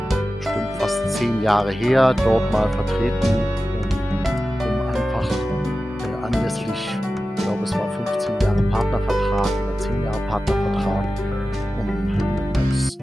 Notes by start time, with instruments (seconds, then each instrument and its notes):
Already playing: upright piano A3 E4 F#4, tonewheel organ D4, grand piano A4
0.10 upright bass G1, upright piano G3, tonewheel organ B3 G4, grand piano B4, kick, closed hi-hat
0.45 upright piano D4, grand piano E5, closed hi-hat
0.79 upright piano G3, grand piano D5, closed hi-hat
1.14 upright piano D4, snare, closed hi-hat
1.48 upright piano G3, closed hi-hat
1.83 upright piano D4, closed hi-hat
2.17 upright bass F#1, tonewheel organ F#3 C#4 E4 G#4 A#5, upright piano F#3, grand piano C#5, kick, closed hi-hat
2.52 upright piano C#4, grand piano B4, snare, closed hi-hat
2.87 upright piano F#3, grand piano A#4, closed hi-hat
3.21 upright piano C#4, grand piano C#5, snare, closed hi-hat
3.57 upright piano F#3, closed hi-hat
3.91 upright piano C#4, kick, closed hi-hat
4.25 upright bass B1, upright piano B2, tonewheel organ B2 D4, grand piano E5, kick, closed hi-hat
4.60 upright piano F#4, grand piano D5, closed hi-hat
4.95 upright piano D4, grand piano C5, closed hi-hat
5.30 upright piano F#4, grand piano B4, snare, closed hi-hat
5.65 upright piano B3, closed hi-hat
5.99 upright piano F#4, closed hi-hat
6.33 upright bass A1, tonewheel organ E3 F#3, upright piano A3, grand piano E5, kick, closed hi-hat
6.68 upright piano E4, closed hi-hat
7.03 upright piano F#4, closed hi-hat
7.37 upright piano A4, snare, closed hi-hat
7.72 upright piano D5 A5, closed hi-hat
8.06 upright piano F#4 D5, closed hi-hat
8.41 upright bass G1, tonewheel organ D3 G3 B3, upright piano G3, kick, closed hi-hat
8.75 upright piano D4, grand piano A4, closed hi-hat
9.09 upright piano G3, grand piano B4, closed hi-hat
9.44 upright piano D4, grand piano A4, snare, closed hi-hat
9.79 upright piano G3, closed hi-hat
10.13 upright piano D4, closed hi-hat
10.47 upright bass G1, upright piano G3, tonewheel organ A3, grand piano G4, kick, closed hi-hat
10.82 upright piano D4, closed hi-hat
11.16 upright piano G3, closed hi-hat
11.53 upright piano D4, snare
11.87 upright piano G3
12.20 upright piano D4, mid tom
12.37 floor tom
12.55 upright bass C2, upright piano C3, tonewheel organ D#3 G3 C4, kick, crash